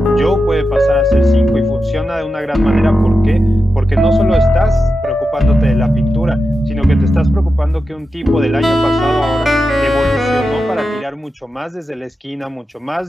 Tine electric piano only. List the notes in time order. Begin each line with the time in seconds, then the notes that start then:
Already playing: F#3 B3 D4
0.06 G#4
0.76 C#5
1.11 A3 B3 F4
2.54 G#3 A3 E4
3.96 G#3 A3 E4 E5
4.33 E5
5.05 D5
5.39 C#3 D3 A3
6.82 D3 F#3 G#3 C#4
8.23 B3 C#4 E4
8.29 G#4